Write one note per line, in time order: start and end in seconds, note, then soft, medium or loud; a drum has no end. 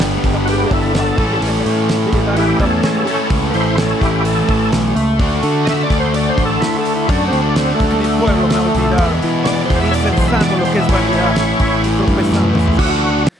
0.00 0.16 G1 medium
0.00 1.16 G2 medium
0.00 1.16 D3 medium
0.00 1.17 G3 medium
0.00 1.17 B3 medium
0.00 1.17 D4 medium
0.00 1.18 G4 medium
0.00 snare loud
0.00 open hi-hat medium
0.24 0.64 G1 medium
0.24 kick medium
0.24 open hi-hat medium
0.46 0.70 B3 medium
0.46 0.48 F#4 medium
0.46 0.71 G4 medium
0.46 open hi-hat medium
0.71 1.10 G1 medium
0.71 0.94 E4 medium
0.71 0.95 A4 medium
0.71 kick medium
0.71 open hi-hat soft
0.95 1.41 A4 loud
0.95 snare medium
0.95 open hi-hat medium
1.17 1.38 A1 medium
1.17 3.04 A2 medium
1.17 3.05 E3 medium
1.17 3.07 A3 medium
1.17 3.06 C#4 loud
1.17 3.07 A4 medium
1.17 kick loud
1.17 open hi-hat medium
1.41 1.61 A1 medium
1.41 open hi-hat medium
1.66 2.05 A2 loud
1.66 open hi-hat medium
1.89 snare loud
1.89 open hi-hat medium
2.13 2.52 A1 medium
2.13 kick medium
2.13 open hi-hat medium
2.34 2.36 F#4 medium
2.34 open hi-hat medium
2.38 2.59 E4 medium
2.38 2.60 G4 loud
2.60 2.80 E2 medium
2.60 2.82 C#4 medium
2.60 2.83 A4 medium
2.60 kick medium
2.60 open hi-hat soft
2.83 3.28 C#4 medium
2.83 3.30 A4 medium
2.83 snare medium
2.83 open hi-hat medium
3.05 4.94 A2 medium
3.05 4.94 E3 loud
3.05 5.20 A3 medium
3.05 4.95 C#4 loud
3.05 5.22 A4 medium
3.05 open hi-hat medium
3.30 3.50 C#2 medium
3.30 kick loud
3.30 open hi-hat medium
3.50 3.93 A1 medium
3.50 3.76 E4 medium
3.50 3.53 B4 medium
3.50 open hi-hat medium
3.54 3.77 C5 loud
3.78 4.00 C#4 medium
3.78 4.01 A4 medium
3.78 snare loud
3.78 open hi-hat medium
4.00 4.41 A1 medium
4.00 4.23 E4 medium
4.00 4.24 G4 medium
4.00 kick medium
4.00 snare soft
4.00 open hi-hat soft
4.25 4.71 A4 loud
4.25 open hi-hat medium
4.49 4.70 A1 medium
4.49 kick medium
4.49 open hi-hat soft
4.72 4.94 B1 medium
4.72 snare medium
4.72 open hi-hat medium
4.96 5.17 C#2 medium
4.96 open hi-hat medium
5.19 5.39 D2 medium
5.19 7.07 D3 medium
5.19 7.08 A3 medium
5.19 7.08 D4 medium
5.19 7.09 F#4 medium
5.19 kick loud
5.19 open hi-hat medium
5.43 5.83 D3 medium
5.43 open hi-hat medium
5.65 5.68 D#5 medium
5.65 snare loud
5.65 open hi-hat medium
5.70 5.84 E5 loud
5.83 5.98 D5 loud
5.90 6.30 D2 medium
5.90 kick medium
5.90 snare soft
5.90 open hi-hat medium
6.00 6.14 C5 medium
6.14 6.30 D5 medium
6.14 open hi-hat medium
6.29 6.45 C5 medium
6.38 6.58 A1 medium
6.38 kick medium
6.38 open hi-hat medium
6.45 6.61 A4 medium
6.61 6.77 E4 loud
6.61 snare medium
6.61 open hi-hat medium
6.78 6.93 A4 medium
6.85 open hi-hat medium
6.95 7.10 E4 medium
7.08 7.29 F#2 medium
7.08 8.97 D3 medium
7.08 8.98 A3 medium
7.08 7.24 D4 medium
7.08 8.98 D4 medium
7.08 8.98 F#4 loud
7.08 kick loud
7.08 open hi-hat medium
7.28 7.42 C4 medium
7.32 7.72 D2 medium
7.32 open hi-hat soft
7.42 7.57 D4 medium
7.56 7.73 C4 medium
7.56 snare loud
7.56 open hi-hat medium
7.75 9.12 A3 loud
7.80 8.20 D2 medium
7.80 kick medium
7.80 open hi-hat medium
8.04 open hi-hat medium
8.27 8.67 D2 medium
8.27 kick medium
8.27 open hi-hat soft
8.50 snare loud
8.50 open hi-hat medium
8.75 8.95 B1 medium
8.75 open hi-hat medium
8.98 10.88 E2 medium
8.98 9.19 E2 loud
8.98 10.88 B2 medium
8.98 10.88 E3 medium
8.98 10.88 G#3 medium
8.98 10.88 B3 loud
8.98 10.89 E4 medium
8.98 kick loud
8.98 open hi-hat medium
9.22 9.63 E3 medium
9.22 open hi-hat medium
9.44 9.47 C#5 medium
9.44 9.62 D5 loud
9.44 snare loud
9.44 open hi-hat medium
9.65 9.79 C5 medium
9.70 10.10 E2 loud
9.70 kick medium
9.70 snare soft
9.70 open hi-hat medium
9.80 9.94 E5 medium
9.91 9.94 C#5 medium
9.91 10.10 D5 loud
9.91 open hi-hat medium
10.13 10.27 C5 loud
10.17 10.38 B1 medium
10.17 kick medium
10.17 open hi-hat soft
10.28 10.42 E5 medium
10.41 10.58 D5 medium
10.41 snare loud
10.41 open hi-hat medium
10.59 10.74 C5 medium
10.65 open hi-hat medium
10.75 10.90 E5 medium
10.89 11.09 A1 loud
10.89 12.78 A2 medium
10.89 12.78 E3 loud
10.89 12.78 A3 medium
10.89 12.79 C#4 loud
10.89 11.81 E4 medium
10.89 12.79 E4 loud
10.89 11.83 C#5 medium
10.89 kick loud
10.89 open hi-hat medium
11.13 11.53 A1 medium
11.13 open hi-hat soft
11.36 snare loud
11.36 open hi-hat medium
11.60 12.00 A1 medium
11.60 kick medium
11.60 open hi-hat medium
11.84 open hi-hat medium
12.08 12.29 G2 medium
12.08 kick medium
12.08 open hi-hat soft
12.31 12.53 F#2 medium
12.31 snare medium
12.43 high tom medium
12.55 12.77 E2 medium
12.55 mid tom medium
12.68 floor tom medium
12.79 13.29 D2 medium
12.79 13.29 D3 medium
12.79 13.29 D4 medium
12.79 13.23 F#4 loud
12.79 13.29 F#4 loud
12.79 13.29 A4 loud
12.79 kick loud
12.79 crash loud